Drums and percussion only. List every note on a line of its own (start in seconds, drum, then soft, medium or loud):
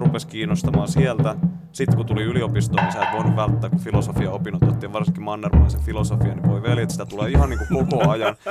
0.05 taiko mid loud
0.05 taiko high medium
0.42 taiko high medium
0.50 taiko mid medium
0.50 taiko high medium
0.64 taiko mid medium
0.74 taiko mid loud
0.74 taiko high medium
0.87 taiko high medium
0.96 taiko mid medium
0.96 taiko high medium
1.19 taiko mid loud
1.34 taiko high medium
1.43 taiko high medium
1.80 taiko high medium
1.88 taiko low-mid loud
1.88 taiko high medium
2.11 taiko low-mid medium
2.27 taiko high medium
2.33 taiko low-mid medium
2.33 taiko high medium
2.47 taiko low-mid medium
2.56 taiko low-mid medium
2.56 taiko high soft
2.70 taiko low-mid medium
2.70 taiko high medium
2.78 taiko rim medium
2.78 taiko high medium
3.02 taiko rim medium
3.19 taiko high medium
3.25 taiko low-mid loud
3.25 taiko high medium
3.48 taiko low-mid loud
3.72 taiko high medium
3.93 taiko low-mid medium
3.93 taiko mid medium
4.08 taiko high medium
4.16 taiko low-mid loud
4.16 taiko mid loud
4.16 taiko high medium
4.40 taiko high medium
4.53 taiko high medium
4.62 taiko low-mid loud
4.62 taiko mid medium
4.62 taiko high medium
4.99 taiko high medium
5.07 taiko high medium
5.45 taiko high soft
5.53 taiko loud
5.53 taiko low-mid loud
5.53 taiko high medium
5.90 taiko high medium
5.98 taiko low-mid medium
5.98 taiko high medium
6.12 taiko low-mid medium
6.21 taiko low-mid medium
6.21 taiko high soft
6.36 taiko high medium
6.44 taiko low-mid medium
6.44 taiko high medium
6.67 taiko low-mid loud
6.81 taiko high medium
6.90 taiko high medium
7.26 taiko high medium
7.34 taiko loud
7.34 taiko mid loud
7.34 taiko high medium
7.72 taiko high medium
7.81 taiko mid medium
7.81 taiko high medium
7.94 taiko mid medium
8.03 taiko mid medium
8.03 taiko high soft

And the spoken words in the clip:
rupesi kiinnostamaan sieltä. Sitten kun tuli yliopistoon, niin sä et voinut välttää, kun filosofia-opinnot otti, ja varsinkin mannermaisen filosofia, niin voi veljet, sitä tulee ihan niin kuin koko ajan.